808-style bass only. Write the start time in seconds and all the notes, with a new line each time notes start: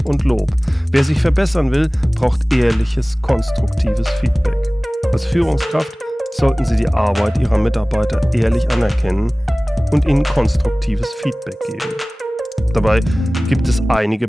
0.00 A#1
0.20 A1
0.39 G1
0.49 A1
0.68 E2
1.16 A2
1.26 A1
1.94 A1
2.03 A2
2.23 A1
2.32 A1
2.71 A1
3.29 G1
3.58 G2
3.78 G1
4.26 G1
4.36 G1
5.03 A#1
5.13 A#1
5.32 A#1
5.42 A#1
6.39 A1
6.58 G1
6.68 A1
6.87 E2
7.36 A2
7.45 A1
8.13 A1
8.23 A2
8.42 A1
8.52 A1
8.90 A1
9.49 G1
9.78 G2
9.97 G1
10.45 G1
10.55 G1
12.58 A1
12.78 G1
12.87 A1
13.07 E2
13.55 A2
13.65 A1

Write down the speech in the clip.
und Lob. Wer sich verbessern will, braucht ehrliches, konstruktives Feedback. Als Führungskraft sollten Sie die Arbeit Ihrer Mitarbeiter ehrlich anerkennen und ihnen konstruktives Feedback geben. Dabei gibt es einige